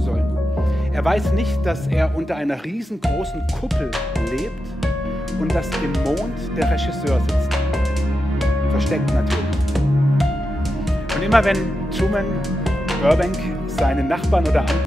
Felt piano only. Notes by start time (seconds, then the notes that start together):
0.13 D#5
0.36 C#5
0.57 C5
1.24 C#5
1.92 D#5
3.05 F5
3.72 D#5
3.93 C#5
4.16 C5
4.83 C#5
5.50 C5
5.73 A#4
5.94 D#5
6.62 F5
7.30 D#5
7.52 C#5
7.73 C5
8.41 C#5
9.08 D#5
10.21 F5
10.87 D#5
11.09 C#5
11.32 C5
11.99 C#5
12.66 C5
12.89 A#4
13.11 D#5
13.78 F5
14.46 D#5
14.69 C#5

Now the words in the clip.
sollen. Er weiß nicht, dass er unter einer riesengroßen Kuppel lebt und dass im Mond der Regisseur sitzt. Versteckt natürlich. Und immer wenn Truman Burbank seinen Nachbarn oder an,